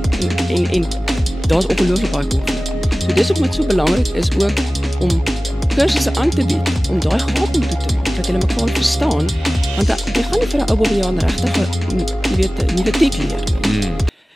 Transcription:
Already playing: wobble bass D#1, analog synth pad C4 G#4 F5
0.04 kick, closed hi-hat
0.13 snare, tambourine
0.22 wobble bass F2, closed hi-hat, tambourine
0.30 snare
0.39 snare, closed hi-hat
0.48 tambourine
0.57 open hi-hat, tambourine
0.65 snare
0.74 wobble bass G#1, closed hi-hat
0.83 tambourine
0.91 closed hi-hat, tambourine
1.09 snare, closed hi-hat
1.18 kick, tambourine
1.26 wobble bass F1, closed hi-hat, tambourine
1.44 wobble bass F1, analog synth pad D#5, kick, closed hi-hat
1.52 snare, tambourine
1.61 closed hi-hat, tambourine
1.70 snare
1.79 snare, closed hi-hat
1.87 tambourine
1.96 wobble bass F1, closed hi-hat, tambourine
2.05 snare
2.14 closed hi-hat
2.22 tambourine
2.31 kick, closed hi-hat, tambourine
2.48 wobble bass D#1, snare, closed hi-hat
2.57 tambourine
2.66 closed hi-hat, tambourine
2.83 kick, closed hi-hat
2.92 snare, tambourine
3.01 wobble bass F2, closed hi-hat, tambourine
3.09 snare
3.18 snare, closed hi-hat
3.27 tambourine
3.36 open hi-hat, tambourine
3.44 snare
3.53 wobble bass F1, closed hi-hat
3.62 tambourine
3.70 closed hi-hat, tambourine
3.88 snare, closed hi-hat
3.97 kick, tambourine
4.05 closed hi-hat, tambourine
4.23 wobble bass C#2, analog synth pad C#4 F5, kick, closed hi-hat
4.31 snare, tambourine
4.40 closed hi-hat, tambourine
4.49 snare
4.58 snare, closed hi-hat
4.66 tambourine
4.75 wobble bass C#2, closed hi-hat, tambourine
4.84 snare
4.93 closed hi-hat
5.01 tambourine
5.10 kick, closed hi-hat, tambourine
5.27 wobble bass G#1, snare, closed hi-hat
5.36 tambourine
5.45 closed hi-hat, tambourine
5.62 kick, closed hi-hat
5.71 snare, tambourine
5.80 wobble bass C#2, closed hi-hat, tambourine
5.88 snare
5.97 snare, closed hi-hat
6.06 tambourine
6.15 open hi-hat, tambourine
6.23 snare
6.32 wobble bass F2, closed hi-hat
6.41 tambourine
6.50 closed hi-hat, tambourine
6.67 snare, closed hi-hat
6.76 kick, tambourine
6.84 wobble bass C#2, closed hi-hat, tambourine
7.02 wobble bass C#2, analog synth pad G4, kick, closed hi-hat
7.11 snare, tambourine
7.19 closed hi-hat, tambourine
7.28 snare
7.37 snare, closed hi-hat
7.45 tambourine
7.54 wobble bass C#2, closed hi-hat, tambourine
7.63 snare
7.72 closed hi-hat
7.80 tambourine
7.89 kick, closed hi-hat, tambourine
8.06 wobble bass G#1, snare, closed hi-hat
8.15 tambourine
8.24 closed hi-hat, tambourine
8.41 kick, closed hi-hat
8.50 snare, tambourine
8.59 wobble bass C#2, closed hi-hat, tambourine
8.68 snare
8.76 snare, closed hi-hat
8.85 tambourine
8.94 open hi-hat, tambourine
9.02 snare
9.11 wobble bass D#2, closed hi-hat, reverse cymbal
9.20 tambourine
9.29 kick, closed hi-hat, tambourine
9.46 snare, closed hi-hat
9.55 kick, tambourine
9.63 wobble bass C#2, closed hi-hat, tambourine
9.81 wobble bass F1, analog synth pad C4 G#4, kick, closed hi-hat, crash
9.90 snare, tambourine
9.98 closed hi-hat, tambourine
10.07 snare
10.16 snare, closed hi-hat
10.24 tambourine
10.33 wobble bass F1, closed hi-hat, tambourine
10.42 snare
10.51 closed hi-hat
10.59 tambourine
10.68 kick, closed hi-hat, tambourine
10.86 wobble bass D#1, snare, closed hi-hat
10.94 tambourine
11.03 closed hi-hat, tambourine
11.20 kick, closed hi-hat
11.29 snare, tambourine
11.38 wobble bass F2, closed hi-hat, tambourine
11.47 snare
11.55 snare, closed hi-hat
11.64 tambourine
11.73 open hi-hat, tambourine
11.81 snare
11.90 wobble bass G#1, closed hi-hat
11.99 tambourine
12.08 closed hi-hat, tambourine
12.25 snare, closed hi-hat
12.34 kick, tambourine
12.42 wobble bass F1, closed hi-hat, tambourine
12.60 wobble bass F1, kick, closed hi-hat
12.69 snare, tambourine
12.77 closed hi-hat, tambourine
12.86 snare
12.95 snare, closed hi-hat
13.04 tambourine
13.12 wobble bass F1, closed hi-hat, tambourine
13.21 snare
13.30 closed hi-hat
13.38 tambourine
13.47 kick, closed hi-hat, tambourine
13.65 wobble bass D#1, snare, closed hi-hat
13.73 tambourine
13.82 closed hi-hat, tambourine
14.00 kick, closed hi-hat

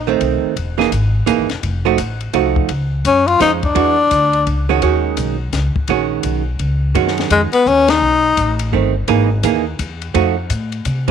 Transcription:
Already playing: upright bass A#1
0.07 hollow-body jazz guitar D#3 A3 C4
0.21 upright bass B1, kick, ride
0.43 muted upright bass stroke
0.56 upright bass E1, kick, ride
0.78 hollow-body jazz guitar E3 A#3 D#4 G#4, snare
0.92 upright bass G#1, kick, hi-hat pedal, ride
1.26 upright bass A#1, hollow-body jazz guitar E3 A#3 D#4 G#4, kick, hi-hat pedal, ride
1.38 upright bass G#1
1.49 upright bass E1, snare, ride
1.63 upright bass F1, kick, ride
1.85 hollow-body jazz guitar F3 A3 D#4 F#4
1.98 upright bass A1, kick, hi-hat pedal, ride
2.20 ride
2.33 upright bass C2, hollow-body jazz guitar F3 A3 D#4 F#4, kick, ride
2.56 kick
2.69 upright bass C#2, kick, ride
3.05 upright bass F#2, tenor saxophone C#4, kick, hi-hat pedal, ride
3.27 tenor saxophone F4, ride
3.40 upright bass F2, hollow-body jazz guitar F3 G#3 C#4, tenor saxophone D#4, kick, snare, hi-hat pedal, ride
3.63 tenor saxophone D4, kick, ride
3.75 upright bass E2, hollow-body jazz guitar E3 G#3 D4 F#4, kick, ride
4.11 upright bass D2, kick, hi-hat pedal, ride
4.33 ride
4.47 upright bass C#2, kick, ride
4.69 hollow-body jazz guitar D#3 G#3 C#4 F#4
4.82 upright bass D#2, hollow-body jazz guitar D#3 G#3 C#4 F#4, kick, ride
5.17 upright bass B1, kick, hi-hat pedal, ride
5.53 upright bass C#2, kick, snare, hi-hat pedal, ride
5.75 muted upright bass stroke, kick
5.88 upright bass A#1, hollow-body jazz guitar D#3 G#3 C#4 F#4, kick, ride
6.23 upright bass B1, kick, hi-hat pedal, ride
6.59 upright bass C#2, kick, ride
6.95 upright bass F#2, hollow-body jazz guitar D#3 G#3 C#4 F#4, kick, ride
7.08 snare
7.18 snare, ride
7.30 upright bass F2, tenor saxophone G#3, kick, hi-hat pedal, ride
7.52 tenor saxophone B3, muted upright bass stroke, ride
7.66 upright bass D#2, tenor saxophone C#4, kick, hi-hat pedal
7.88 tenor saxophone D#4, snare, ride
8.02 upright bass B1
8.37 upright bass A1, kick, hi-hat pedal, ride
8.59 ride
8.72 upright bass G1, hollow-body jazz guitar D#3 A3 C4, kick
9.08 upright bass G#1, hollow-body jazz guitar E3 A#3 D#4 G#4, kick, ride
9.43 upright bass D#2, hollow-body jazz guitar E3 A#3 D#4 G#4, kick, hi-hat pedal, ride
9.79 upright bass E2, kick, hi-hat pedal, ride
10.02 ride
10.14 upright bass F2, hollow-body jazz guitar F3 A3 D#4 F#4, kick, ride
10.50 upright bass A2, kick, hi-hat pedal, ride
10.72 ride
10.85 upright bass C3, kick, hi-hat pedal, ride

